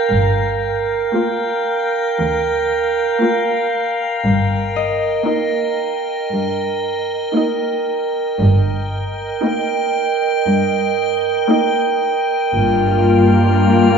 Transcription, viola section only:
1.14 1.93 A#3 soft
1.14 1.94 F4 soft
3.22 4.01 A#3 soft
3.22 4.01 F4 soft
5.27 6.07 A#3 soft
5.27 6.07 D#4 soft
7.36 8.15 A#3 soft
7.36 8.15 D#4 soft
9.42 10.21 A#3 soft
9.42 10.21 D#4 soft
11.49 12.28 A#3 soft
11.49 12.28 D#4 soft
12.54 13.97 A#3 medium
12.54 13.97 F4 medium

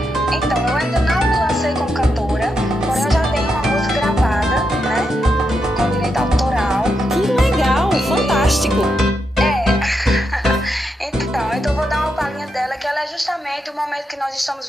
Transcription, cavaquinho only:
2.56 2.68 G4 medium
2.56 2.69 C5 medium
2.56 2.69 E5 medium
2.56 2.68 A5 medium
2.69 2.80 C5 soft
2.69 2.81 E5 soft
2.69 2.81 A5 soft
2.81 2.92 G4 medium
2.81 2.92 C5 medium
2.81 2.93 E5 medium
2.81 2.93 A5 medium
2.93 muted cavaquinho stroke soft
3.22 3.34 C5 soft
3.22 3.35 E5 soft
3.22 3.35 A5 soft
3.35 3.48 G4 soft
3.35 3.48 C5 soft
3.35 3.48 E5 medium
3.35 3.47 A5 soft
3.48 3.62 C5 medium
3.48 3.62 E5 medium
3.48 3.61 A5 medium
3.63 3.75 G4 medium
3.63 3.76 C5 medium
3.63 3.76 E5 medium
3.63 3.75 A5 medium
3.76 3.88 C5 soft
3.76 3.88 E5 soft
3.76 3.88 A5 soft
3.88 muted cavaquinho stroke soft
4.02 4.29 C5 medium
4.02 4.29 E5 medium
4.02 4.29 A5 medium
4.31 4.42 C5 soft
4.31 4.43 E5 soft
4.31 4.43 A5 soft
4.43 4.56 G4 medium
4.43 4.55 C5 medium
4.43 4.55 E5 medium
4.43 4.54 A5 medium
4.55 4.69 C5 soft
4.55 4.69 E5 soft
4.55 4.69 A5 medium
4.70 4.82 F4 medium
4.70 4.83 A4 medium
4.70 4.83 C5 medium
4.70 4.82 D5 medium
4.83 4.94 A4 soft
4.83 4.95 C5 soft
4.83 4.95 D5 medium
4.95 5.07 F4 medium
4.95 5.07 A4 medium
4.95 5.07 C5 medium
4.95 5.07 D5 medium
5.08 muted cavaquinho stroke soft
5.37 5.49 A4 soft
5.37 5.49 C5 soft
5.37 5.49 D5 soft
5.49 5.62 F4 soft
5.49 5.62 A4 medium
5.49 5.61 C5 medium
5.49 5.60 D5 medium
5.61 5.76 A4 medium
5.61 5.76 C5 medium
5.61 5.75 D5 medium
5.76 5.89 F4 medium
5.76 5.89 G4 medium
5.76 5.90 B4 medium
5.76 5.89 D5 medium
5.90 6.02 G4 soft
5.90 6.02 B4 soft
5.90 6.02 D5 medium
6.03 muted cavaquinho stroke soft
6.15 6.43 G4 medium
6.15 6.43 B4 medium
6.15 6.42 D5 medium
6.44 6.55 G4 soft
6.44 6.56 B4 medium
6.44 6.56 D5 soft
6.55 6.69 F4 medium
6.55 6.69 G4 medium
6.55 6.68 B4 medium
6.55 6.67 D5 medium
6.68 6.83 G4 soft
6.68 6.83 B4 medium
6.68 6.82 D5 medium
6.83 6.96 E4 medium
6.83 6.97 B4 medium
6.83 6.97 C5 medium
6.83 6.96 E5 medium
6.97 7.09 B4 soft
6.97 7.10 C5 soft
6.97 7.10 E5 medium
7.10 7.22 E4 medium
7.10 7.23 B4 medium
7.10 7.23 C5 medium
7.10 7.23 E5 medium
7.24 muted cavaquinho stroke soft
7.52 7.63 B4 soft
7.52 7.63 C5 soft
7.52 7.64 E5 soft
7.63 7.77 E4 medium
7.63 7.77 B4 medium
7.63 7.76 C5 medium
7.63 7.75 E5 medium
7.76 7.90 B4 medium
7.76 7.90 C5 medium
7.76 7.90 E5 medium
7.91 8.04 E4 medium
7.91 8.04 B4 medium
7.91 8.04 C5 medium
7.91 8.04 E5 medium
8.05 8.17 B4 soft
8.05 8.17 C5 soft
8.05 8.17 E5 medium
8.17 muted cavaquinho stroke soft
8.30 8.57 B4 medium
8.30 8.57 C5 medium
8.30 8.57 E5 medium
8.59 8.71 B4 soft
8.59 8.71 C5 medium
8.59 8.71 E5 soft
8.71 8.84 E4 medium
8.71 8.84 B4 medium
8.71 8.83 C5 medium
8.71 8.82 E5 medium
8.83 8.97 B4 soft
8.83 8.97 C5 medium
8.83 8.97 E5 medium
8.99 9.08 B4 medium
8.99 9.08 C5 loud
8.99 9.08 E5 medium
9.37 9.46 B4 loud
9.37 9.46 C5 medium
9.37 9.46 E5 medium
9.66 9.74 B4 medium
9.66 9.75 C5 medium
9.66 9.74 E5 medium
10.06 10.15 B4 medium
10.06 10.15 C5 loud
10.06 10.15 E5 medium
10.44 10.53 B4 loud
10.44 10.54 C5 loud
10.44 10.54 E5 medium
11.13 11.25 E4 medium
11.13 11.25 B4 medium
11.13 11.25 C5 medium
11.13 11.26 E5 medium
11.27 11.38 B4 soft
11.27 11.38 C5 soft
11.27 11.39 E5 medium
11.38 11.50 E4 medium
11.38 11.51 B4 medium
11.38 11.51 C5 medium
11.38 11.51 E5 medium
11.51 muted cavaquinho stroke soft
11.80 11.91 B4 soft
11.80 11.91 C5 soft
11.80 11.92 E5 soft
11.91 12.04 E4 soft
11.91 12.05 B4 soft
11.91 12.04 C5 medium
11.91 12.03 E5 soft
12.04 12.19 B4 medium
12.04 12.18 C5 medium
12.04 12.18 E5 medium
12.19 12.32 E4 medium
12.19 12.32 B4 medium
12.19 12.32 C5 medium
12.19 12.32 E5 medium
12.33 12.44 B4 soft
12.33 12.45 C5 soft
12.33 12.45 E5 soft
12.46 muted cavaquinho stroke soft
12.57 12.85 B4 medium
12.57 12.85 C5 medium
12.57 12.84 E5 medium
12.87 12.98 B4 soft
12.87 12.99 C5 soft
12.87 12.99 E5 soft
12.99 13.12 E4 medium
12.99 13.12 B4 medium
12.99 13.12 C5 medium
12.99 13.11 E5 medium
13.13 13.26 B4 soft
13.13 13.26 C5 soft
13.13 13.25 E5 soft

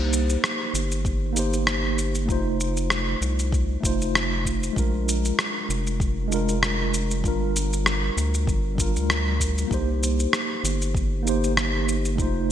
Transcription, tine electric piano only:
0.00 1.31 A#3 medium
0.00 1.32 D#4 medium
0.00 1.33 G4 medium
0.00 1.34 C5 medium
1.33 2.24 A#3 medium
1.33 2.25 D#4 medium
1.37 2.26 G4 medium
1.37 2.27 C5 medium
2.26 3.78 A3 medium
2.26 3.80 D#4 medium
2.30 3.81 F4 medium
2.30 3.82 C5 medium
3.80 4.71 A3 medium
3.80 4.72 D#4 medium
3.84 4.73 F4 medium
3.84 4.74 C5 medium
4.73 6.26 G#3 medium
4.73 6.27 D4 medium
4.77 6.28 F4 medium
4.77 6.29 A#4 loud
6.28 7.19 G#3 medium
6.28 7.20 D4 medium
6.32 7.21 F4 medium
6.32 7.22 A#4 medium
7.21 8.74 G3 medium
7.21 8.75 D4 medium
7.26 8.76 F4 medium
7.26 8.77 A#4 medium
8.75 9.66 G3 medium
8.75 9.67 D4 medium
8.79 9.68 F4 medium
8.79 9.69 A#4 medium
9.67 11.21 A#3 medium
9.67 11.22 D#4 medium
9.72 11.23 G4 medium
9.72 11.24 C5 medium
11.23 12.14 A#3 medium
11.23 12.15 D#4 medium
11.27 12.16 G4 medium
11.27 12.17 C5 medium
12.16 12.52 A3 medium
12.16 12.52 D#4 medium
12.20 12.52 F4 medium
12.20 12.52 C5 medium

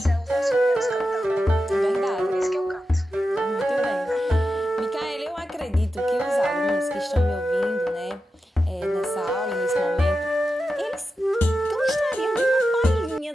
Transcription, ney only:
0.28 0.53 C#5 medium
0.51 0.77 B4 medium
0.75 0.84 A4 medium
0.83 0.91 B4 medium
0.89 1.25 A4 medium
1.23 1.48 G4 medium
1.47 1.69 A4 medium
1.69 2.14 G4 medium
2.19 2.27 F#4 medium
2.26 2.33 G4 medium
2.31 2.71 F#4 medium
3.12 3.38 G4 medium
3.36 3.62 A4 medium
3.60 4.06 C#5 medium
4.07 4.32 B4 medium
4.31 5.26 A4 medium
5.98 6.23 B4 medium
6.21 6.48 C#5 medium
6.46 6.95 D5 medium
6.93 7.09 C#5 medium
7.09 7.19 C#5 medium
7.17 8.11 B4 medium
8.81 9.06 G4 medium
9.04 9.30 A4 medium
9.28 10.01 B4 medium
10.00 10.61 D5 medium
10.60 10.70 E5 medium
10.68 10.78 D5 medium
10.76 10.86 C#5 medium
10.84 10.94 D5 medium
11.18 11.36 G4 medium
11.34 11.44 A#4 medium
11.43 11.80 A4 medium
11.79 11.93 C5 medium
11.91 12.14 D5 loud
12.16 12.40 A4 medium
12.38 12.63 C5 loud
12.62 12.88 A#4 medium
12.86 13.08 A4 medium
13.09 13.18 A4 medium

